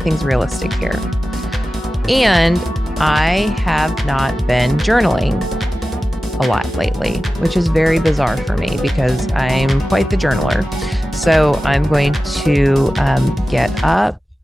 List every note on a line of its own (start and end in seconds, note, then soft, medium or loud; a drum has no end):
0.00 0.06 A1 medium
0.00 6.83 F#3 medium
0.00 0.06 F#3 medium
0.00 1.48 C#4 medium
0.00 1.27 F#4 medium
0.00 6.83 F#4 medium
0.00 1.43 F#5 medium
0.00 cross-stick medium
0.00 closed hi-hat medium
0.11 0.16 A1 loud
0.11 0.19 A3 medium
0.11 open hi-hat medium
0.21 0.27 A1 loud
0.21 0.26 E3 loud
0.21 closed hi-hat medium
0.31 0.43 A3 loud
0.31 7.83 E4 medium
0.31 kick loud
0.31 closed hi-hat medium
0.41 0.47 A1 medium
0.41 0.50 B3 medium
0.41 closed hi-hat medium
0.51 0.57 A1 loud
0.51 0.57 A3 medium
0.51 cross-stick soft
0.51 open hi-hat loud
0.62 0.67 A1 medium
0.62 0.73 A3 loud
0.62 closed hi-hat medium
0.67 7.49 A4 medium
0.72 0.80 B3 medium
0.72 kick loud
0.72 clap loud
0.72 closed hi-hat medium
0.82 0.88 A1 medium
0.82 0.88 A3 medium
0.82 7.39 A5 medium
0.82 closed hi-hat medium
0.92 0.98 B1 loud
0.92 1.04 A3 loud
0.92 cross-stick medium
0.92 open hi-hat loud
1.02 1.08 A1 medium
1.02 1.11 B3 medium
1.02 closed hi-hat medium
1.13 1.18 A3 medium
1.13 kick loud
1.13 closed hi-hat medium
1.23 1.29 A1 medium
1.23 1.35 A3 loud
1.23 closed hi-hat medium
1.33 1.39 A1 loud
1.33 1.41 B3 medium
1.33 cross-stick soft
1.33 open hi-hat loud
1.43 1.49 A1 loud
1.43 1.49 A3 medium
1.43 closed hi-hat medium
1.53 1.65 A3 loud
1.53 1.92 B3 loud
1.53 kick loud
1.53 clap loud
1.53 closed hi-hat medium
1.64 1.69 A1 medium
1.64 1.72 B3 medium
1.64 cross-stick soft
1.64 closed hi-hat medium
1.74 1.80 A1 loud
1.74 1.79 A3 medium
1.74 open hi-hat medium
1.84 1.90 A1 loud
1.84 1.96 A3 loud
1.84 closed hi-hat medium
1.94 2.03 B3 medium
1.94 2.05 C#4 loud
1.94 kick loud
1.94 closed hi-hat medium
2.04 2.10 A2 medium
2.04 2.10 A3 medium
2.04 cross-stick medium
2.04 closed hi-hat medium
2.15 2.20 E1 loud
2.15 2.26 A3 loud
2.15 open hi-hat loud
2.25 2.31 E1 medium
2.25 2.36 B3 medium
2.25 2.33 B3 medium
2.25 closed hi-hat medium
2.35 2.41 A3 medium
2.35 kick loud
2.35 clap loud
2.35 closed hi-hat medium
2.45 2.51 C#2 medium
2.45 2.57 A3 loud
2.45 cross-stick soft
2.45 closed hi-hat medium
2.56 2.61 C#2 loud
2.56 2.64 B3 medium
2.56 open hi-hat medium
2.66 2.71 C#2 medium
2.66 2.71 A3 medium
2.66 closed hi-hat medium
2.76 2.88 A3 loud
2.76 kick loud
2.76 cross-stick soft
2.76 closed hi-hat medium
2.86 2.92 A1 medium
2.86 2.94 B3 medium
2.86 closed hi-hat medium
2.96 3.02 A1 loud
2.96 3.02 A3 medium
2.96 3.03 C#4 medium
2.96 open hi-hat loud
3.07 3.12 A1 loud
3.07 3.18 A3 loud
3.07 3.13 C#4 medium
3.07 closed hi-hat medium
3.17 3.25 B3 medium
3.17 kick loud
3.17 cross-stick medium
3.17 clap loud
3.17 closed hi-hat medium
3.27 3.33 E1 medium
3.27 3.33 A3 medium
3.27 closed hi-hat medium
3.37 3.43 E1 loud
3.37 3.49 A3 loud
3.37 open hi-hat medium
3.47 3.53 E1 medium
3.47 3.56 B3 medium
3.47 closed hi-hat medium
3.58 3.63 A3 medium
3.58 kick loud
3.58 cross-stick soft
3.58 closed hi-hat medium
3.68 3.74 A1 medium
3.68 3.79 A3 loud
3.68 closed hi-hat medium
3.78 3.84 A1 loud
3.78 3.86 B3 medium
3.78 open hi-hat loud
3.88 3.94 A1 medium
3.88 3.94 A3 medium
3.88 cross-stick soft
3.88 closed hi-hat medium
3.98 4.10 A3 loud
3.98 kick loud
3.98 clap loud
3.98 closed hi-hat medium
4.09 4.14 A1 medium
4.09 4.17 B3 medium
4.09 closed hi-hat medium
4.19 4.25 B1 loud
4.19 4.24 A3 medium
4.19 open hi-hat medium
4.29 4.35 A1 medium
4.29 4.41 A3 loud
4.29 cross-stick medium
4.29 closed hi-hat medium
4.39 4.48 B3 medium
4.39 kick loud
4.39 closed hi-hat medium
4.49 4.55 A1 medium
4.49 4.55 A3 medium
4.49 closed hi-hat medium
4.60 4.65 A1 loud
4.60 4.71 A3 loud
4.60 open hi-hat loud
4.70 4.76 A1 medium
4.70 4.78 B3 medium
4.70 cross-stick soft
4.70 closed hi-hat medium
4.80 4.86 A3 medium
4.80 5.19 B3 loud
4.80 kick loud
4.80 clap loud
4.80 closed hi-hat medium
4.90 4.96 A1 medium
4.90 5.02 A3 loud
4.90 closed hi-hat medium
5.00 5.06 A1 loud
5.00 5.09 B3 medium
5.00 cross-stick soft
5.00 open hi-hat medium
5.11 5.16 A1 medium
5.11 5.16 A3 medium
5.11 closed hi-hat medium
5.21 5.33 A3 loud
5.21 5.32 C#4 medium
5.21 kick loud
5.21 closed hi-hat medium
5.31 5.37 A2 medium
5.31 5.39 B3 medium
5.31 closed hi-hat medium
5.41 5.47 E1 loud
5.41 5.47 A3 medium
5.41 cross-stick medium
5.41 open hi-hat loud
5.51 5.57 E1 medium
5.51 5.63 A3 loud
5.51 5.58 B3 medium
5.51 closed hi-hat medium
5.62 5.70 B3 medium
5.62 5.68 B3 medium
5.62 kick loud
5.62 clap loud
5.62 closed hi-hat medium
5.72 5.78 C#2 medium
5.72 5.77 A3 medium
5.72 closed hi-hat medium
5.82 5.88 C#2 loud
5.82 5.94 A3 loud
5.82 5.89 A3 medium
5.82 cross-stick soft
5.82 open hi-hat medium
5.92 5.98 C#2 medium
5.92 5.99 A3 medium
5.92 6.01 B3 medium
5.92 closed hi-hat medium
6.02 6.08 A3 medium
6.02 kick loud
6.02 closed hi-hat medium
6.13 6.18 A1 medium
6.13 6.18 A3 loud
6.13 cross-stick soft
6.13 closed hi-hat medium
6.23 6.29 A1 loud
6.23 6.28 A3 medium
6.23 open hi-hat loud
6.33 6.39 A1 medium
6.33 6.36 A3 medium
6.33 closed hi-hat medium
6.43 6.47 G#3 loud
6.43 clap loud
6.43 closed hi-hat medium
6.53 6.59 C#2 medium
6.53 6.57 C#4 loud
6.53 cross-stick medium
6.53 closed hi-hat medium
6.64 6.69 C#2 loud
6.64 6.69 B3 loud
6.64 open hi-hat medium
6.74 6.80 C#2 loud
6.74 6.79 C#4 medium
6.74 closed hi-hat medium
6.84 13.95 F#3 medium
6.84 6.90 F#3 medium
6.84 6.88 B3 medium
6.84 13.95 C#4 medium
6.84 13.95 F#4 medium
6.84 kick loud
6.84 closed hi-hat medium
6.94 7.00 F#1 medium
6.94 6.99 C#3 medium
6.94 7.00 G3 medium
6.94 closed hi-hat medium
7.04 7.10 F#1 medium
7.04 7.09 C#3 medium
7.04 7.13 G3 medium
7.04 13.95 F#4 medium
7.04 cross-stick soft
7.04 open hi-hat loud
7.15 7.20 F#1 loud
7.15 7.20 F#3 medium
7.15 closed hi-hat medium
7.25 7.29 C#3 medium
7.25 7.30 G3 medium
7.25 kick loud
7.25 clap loud
7.25 closed hi-hat medium
7.35 7.41 F#1 medium
7.35 7.40 C#3 medium
7.35 7.43 G3 medium
7.35 closed hi-hat medium
7.45 7.51 G1 loud
7.45 7.51 F#3 medium
7.45 7.50 B3 medium
7.45 cross-stick medium
7.45 open hi-hat loud
7.52 7.61 F#1 loud
7.52 7.60 C#3 medium
7.52 7.61 G3 medium
7.52 13.95 F#5 medium
7.52 closed hi-hat medium
7.66 7.70 F#3 loud
7.66 7.74 G3 medium
7.66 kick loud
7.66 closed hi-hat medium
7.76 7.82 F#1 medium
7.76 7.80 C#3 medium
7.76 7.82 F#3 medium
7.76 closed hi-hat medium
7.86 7.92 F#1 loud
7.86 7.91 C#3 medium
7.86 7.92 G3 medium
7.86 cross-stick soft
7.86 open hi-hat loud
7.96 8.02 F#1 medium
7.96 8.01 F#3 loud
7.96 8.05 G3 medium
7.96 closed hi-hat medium
8.07 8.11 C#3 medium
8.07 8.12 F#3 medium
8.07 8.45 B3 loud
8.07 kick loud
8.07 clap loud
8.07 closed hi-hat medium
8.17 8.22 F#1 medium
8.17 8.21 C#3 medium
8.17 8.22 G3 medium
8.17 cross-stick soft
8.17 closed hi-hat medium
8.27 8.33 F#1 loud
8.27 8.31 C#3 medium
8.27 8.35 G3 medium
8.27 open hi-hat medium
8.37 8.43 F#1 loud
8.37 8.43 F#3 medium
8.37 8.42 B3 loud
8.37 closed hi-hat medium
8.47 8.52 C#3 medium
8.47 8.53 G3 medium
8.47 8.59 C#4 loud
8.47 kick loud
8.47 closed hi-hat medium
8.58 8.63 F#2 medium
8.58 8.62 C#3 medium
8.58 8.66 G3 medium
8.58 cross-stick medium
8.58 closed hi-hat medium
8.68 8.73 E1 loud
8.68 8.72 C#3 medium
8.68 8.73 F#3 medium
8.68 open hi-hat loud
8.78 8.84 E1 medium
8.78 8.84 G3 medium
8.78 8.89 B3 medium
8.78 8.82 B3 medium
8.78 closed hi-hat medium
8.88 8.93 C#3 medium
8.88 8.97 G3 medium
8.88 kick loud
8.88 clap loud
8.88 closed hi-hat medium
8.98 9.04 A1 medium
8.98 9.03 C#3 medium
8.98 9.04 F#3 medium
8.98 cross-stick soft
8.98 closed hi-hat medium
9.09 9.14 A1 loud
9.09 9.13 C#3 medium
9.09 9.14 G3 medium
9.09 open hi-hat loud
9.19 9.25 A1 medium
9.19 9.27 G3 medium
9.19 9.23 A3 medium
9.19 closed hi-hat medium
9.29 9.33 C#3 medium
9.29 9.35 F#3 medium
9.29 kick loud
9.29 cross-stick soft
9.29 closed hi-hat medium
9.39 9.45 F#1 medium
9.39 9.44 C#3 medium
9.39 9.45 G3 medium
9.39 closed hi-hat medium
9.49 9.55 F#1 medium
9.49 9.54 F#3 loud
9.49 9.58 G3 medium
9.49 9.56 C#4 medium
9.49 open hi-hat loud
9.60 9.65 F#1 medium
9.60 9.64 C#3 medium
9.60 9.65 F#3 medium
9.60 9.66 C#4 medium
9.60 closed hi-hat medium
9.70 9.74 C#3 medium
9.70 9.75 G3 medium
9.70 kick loud
9.70 cross-stick medium
9.70 clap loud
9.70 closed hi-hat medium
9.80 9.86 C#2 medium
9.80 9.88 G3 medium
9.80 9.84 B3 medium
9.80 closed hi-hat medium
9.90 9.96 C#2 loud
9.90 9.95 C#3 medium
9.90 9.96 F#3 medium
9.90 open hi-hat medium
10.00 10.06 C#2 loud
10.00 10.05 C#3 medium
10.00 10.06 G3 medium
10.00 closed hi-hat medium
10.11 10.19 G3 medium
10.11 10.15 C#4 loud
10.11 kick loud
10.11 cross-stick soft
10.11 closed hi-hat medium
10.21 10.27 F#1 medium
10.21 10.25 F#3 medium
10.21 10.26 F#3 medium
10.21 closed hi-hat medium
10.31 10.37 F#1 loud
10.31 10.35 F#3 medium
10.31 10.37 G3 medium
10.31 open hi-hat loud
10.41 10.47 F#1 medium
10.41 10.50 G3 medium
10.41 cross-stick soft
10.41 closed hi-hat medium
10.51 10.56 F#3 medium
10.51 10.57 F#3 medium
10.51 kick loud
10.51 clap loud
10.51 closed hi-hat medium
10.62 10.67 F#1 medium
10.62 10.66 F#3 medium
10.62 10.67 G3 medium
10.62 closed hi-hat medium
10.72 10.78 G1 loud
10.72 10.80 G3 medium
10.72 10.76 C#4 medium
10.72 open hi-hat loud
10.82 10.88 F#1 medium
10.82 10.88 F#3 medium
10.82 10.86 F#3 medium
10.82 cross-stick medium
10.82 closed hi-hat medium
10.92 10.98 G3 medium
10.92 10.97 A3 medium
10.92 kick loud
10.92 closed hi-hat medium
11.02 11.08 F#1 medium
11.02 11.07 F#3 medium
11.02 11.11 G3 medium
11.02 closed hi-hat medium
11.13 11.18 F#1 loud
11.13 11.18 F#3 medium
11.13 11.17 F#3 medium
11.13 open hi-hat loud
11.23 11.29 F#1 medium
11.23 11.28 G3 medium
11.23 11.27 A3 loud
11.23 cross-stick soft
11.23 closed hi-hat medium
11.33 11.37 F#3 medium
11.33 11.41 G3 medium
11.33 11.72 B3 loud
11.33 kick loud
11.33 clap loud
11.33 closed hi-hat medium
11.43 11.49 F#1 medium
11.43 11.49 F#3 medium
11.43 11.48 F#3 medium
11.43 closed hi-hat medium
11.53 11.59 F#1 loud
11.53 11.58 F#3 medium
11.53 11.59 G3 medium
11.53 cross-stick soft
11.53 open hi-hat loud
11.64 11.69 F#1 loud
11.64 11.72 G3 medium
11.64 11.68 C#4 loud
11.64 closed hi-hat medium
11.74 11.79 F#3 medium
11.74 11.78 F#3 medium
11.74 11.85 C#4 loud
11.74 kick loud
11.74 closed hi-hat medium
11.84 11.90 F#2 medium
11.84 11.89 F#3 medium
11.84 11.90 G3 medium
11.84 closed hi-hat medium
11.94 12.00 E1 loud
11.94 11.99 F#3 medium
11.94 12.03 G3 medium
11.94 cross-stick medium
11.94 open hi-hat loud
12.04 12.10 E1 medium
12.04 12.10 F#3 medium
12.04 12.11 B3 medium
12.04 12.09 C#4 medium
12.04 closed hi-hat medium
12.15 12.19 F#3 medium
12.15 12.20 G3 medium
12.15 12.21 B3 medium
12.15 kick loud
12.15 clap loud
12.15 closed hi-hat medium
12.25 12.31 A1 medium
12.25 12.29 F#3 medium
12.25 12.33 G3 medium
12.25 closed hi-hat medium
12.35 12.41 A1 medium
12.35 12.41 F#3 medium
12.35 12.40 F#3 medium
12.35 12.42 A3 medium
12.35 cross-stick soft
12.35 open hi-hat loud
12.45 12.51 A1 medium
12.45 12.51 G3 medium
12.45 12.52 A3 medium
12.45 12.50 B3 loud
12.45 closed hi-hat medium
12.55 12.60 F#3 medium
12.55 12.64 G3 medium
12.55 kick loud
12.55 closed hi-hat medium
12.66 12.71 G1 medium
12.66 12.71 F#3 medium
12.66 12.70 F#3 medium
12.66 cross-stick soft
12.66 closed hi-hat medium
12.76 12.82 G1 loud
12.76 12.79 F#3 loud
12.76 12.80 A3 loud
12.76 open hi-hat loud
12.86 12.92 G1 medium
12.86 12.92 F#3 medium
12.86 12.91 F#3 medium
12.86 closed hi-hat medium
12.96 13.02 F#3 medium
12.96 13.01 F#3 medium
12.96 kick loud
12.96 clap loud
12.96 closed hi-hat medium
13.07 13.12 A1 medium
13.07 13.12 F#3 medium
13.07 13.11 F#3 loud
13.07 cross-stick medium
13.07 closed hi-hat medium
13.17 13.22 A1 loud
13.17 13.21 F#3 medium
13.17 13.25 A3 medium
13.17 open hi-hat medium
13.27 13.33 A1 loud
13.27 13.33 E3 loud
13.27 13.31 F#3 medium
13.27 closed hi-hat medium
13.37 13.49 G#3 medium
13.37 13.42 B3 loud
13.37 13.95 E4 medium
13.37 kick loud
13.37 closed hi-hat medium
13.37 ride medium
13.47 13.53 A1 medium
13.47 13.52 E3 medium
13.47 13.56 B3 medium
13.47 closed hi-hat medium
13.55 13.63 A1 loud
13.55 13.62 E3 medium
13.55 13.63 A3 medium
13.55 13.95 A5 medium
13.55 cross-stick soft
13.55 open hi-hat loud
13.55 ride medium
13.62 13.95 A4 medium
13.68 13.74 A1 medium
13.68 13.79 G#3 medium
13.68 closed hi-hat medium
13.78 13.82 E3 medium
13.78 13.86 B3 medium
13.78 kick loud
13.78 clap loud
13.78 closed hi-hat medium
13.88 13.94 A1 medium
13.88 13.93 E3 medium
13.88 13.94 A3 medium
13.88 closed hi-hat medium